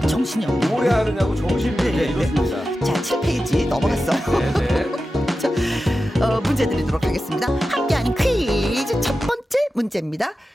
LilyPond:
<<
  \new Staff \with { instrumentName = "FM electric piano" } { \time 4/4 \key ees \minor \tempo 4 = 103 << { r2. r16 <des' bes'>16 <ees' ces''>16 <ces' aes'>16~ | <ces' aes'>16 r2. r8. | r1 | r2 r8 f''8 aes''4 | } \\ { <des' f' ges' bes'>16 r8 <des' f' ges' bes'>16 r16 <des' f' ges' bes'>16 r8 <ces' ees' ges' bes'>16 r16 <ces' ees' ges' bes'>16 r4 r16 | <des' f' aes' bes'>16 r8 <des' f' aes' bes'>16 r16 <des' f' aes' bes'>16 r8 <des' f' aes' bes'>16 r16 <des' f' aes' bes'>16 r8 <des' f' aes' bes'>16 r8 | <des' f' ges' bes'>16 r8 <des' f' ges' bes'>16 r16 <des' f' ges' bes'>16 r8 <ces' ees' ges' bes'>16 r16 <ces' ees' ges' bes'>16 r8 <ces' ees' ges' bes'>16 r8 | <des' f' aes' bes'>16 r8 <des' f' aes' des''>16 r16 <des' f' aes' bes'>16 r8 <d' f' aes' ces''>16 r16 <d' f' aes' ces''>16 r8 <d' f' aes' ces''>16 r8 | } >> }
  \new Staff \with { instrumentName = "Clean electric guitar" } { \time 4/4 \key ees \minor ees'16 r16 ees'16 r8 des'16 r16 ees'16 r8 des'16 ces'16 r16 des'16 ees'16 r16 | ges'16 r16 ges'16 r8 f'16 r16 ges'16 r8 ees'16 des'16 r8 bes16 r16 | ees'16 r16 ees'16 r8 des'16 r16 ees'16 r8 des'16 ces'16 r16 des'16 ees'16 r16 | ges'16 r16 ges'16 r8 f'16 r16 ges'16 r8 d'16 des'16 r8 bes16 r16 | }
  \new Staff \with { instrumentName = "String machine" } { \time 4/4 \key ees \minor << { ges'2 aes'2 | ges'1~ | ges'2 aes'2 | ges'2 aes'2 | } \\ { <ees des'>2 <ges ces'>2 | <bes f'>1 | <ees des'>2 <ges ces'>2 | <bes f'>2 <d ces'>2 | } >> }
  \new Staff \with { instrumentName = "Analog synth bass" } { \clef bass \time 4/4 \key ees \minor ees,16 r8 des,16 r8 bes,,8 aes,,8 des,8 ces,8 f,,8 | ges,,16 r8 des,16 r8 bes,,8 ges,,8 f,,8 r16 ges,,16 des,16 d,16 | ees,16 r8 des,16 r8 bes,,8 aes,,8 ces,8 aes,,8 f,,8 | ges,,16 r8 des,16 r8 bes,,8 bes,,8 aes,,8 r16 bes,,16 ges,,16 g,,16 | }
  \new DrumStaff \with { instrumentName = "Drums" } \drummode { \time 4/4 <hh bd>8 hh16 hh16 <hc hh sn>16 hh16 <hho bd>16 hh16 <hh bd>16 hh16 <hh bd>16 hh16 <hc hh sn>8 hho16 <hh bd>16 | <hh bd>8 hh16 hh16 <hc hh sn>16 hh16 <hho bd>16 hh16 <hh bd>16 hh16 <hh bd>16 hh16 <hc hh sn>8 hho16 <hh bd>16 | <hh bd>8 hh16 hh16 <hc hh sn>16 hh16 <hho bd>16 hh16 <hh bd>16 hh16 <hh bd>16 hh16 <hc hh sn>8 hho16 <hh bd>16 | <hh bd>8 hh16 hh16 <hc hh sn>16 hh16 <hho bd>16 hh16 <hc hh bd>8 <hc hh>16 <hc hh>16 <hc hh>16 hh16 <hc hho>16 <hc hh>16 | }
>>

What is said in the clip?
정신이 없네. 노래하느냐고 정신이 네, 이제 네, 이렇습니다. 네. 자, 7페이지 넘어갔어요. 네, 네. 자, 어, 문제 드리도록 하겠습니다. 함께하는 퀴즈 첫 번째 문제입니다.